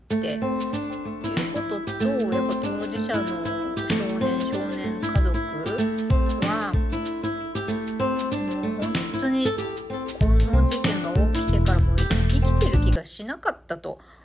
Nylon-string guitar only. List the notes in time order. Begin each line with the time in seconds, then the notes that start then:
0.10 A3
0.42 C4
0.73 D4
1.05 A3
1.24 E4
1.55 E4
1.87 G4
2.00 A3
2.32 C4
2.63 D4
2.95 A3
3.14 E4
3.45 E4
3.77 G4
3.90 A3
4.21 C4
4.52 D4
4.84 A3
5.02 E4
5.34 E4
5.66 G4
5.78 A3
6.10 C4
6.42 D4
6.74 A3
6.92 E4
7.23 E4
7.55 G4
7.68 A3
8.00 C4
8.32 D4
8.63 A3
8.82 E4
9.14 E4
9.45 A4
9.58 G4
9.90 C4
10.21 A3
10.53 C4
10.85 D4
11.16 A3
11.35 E4
11.66 E4
11.98 G4
12.10 A3
12.42 C4
12.73 D4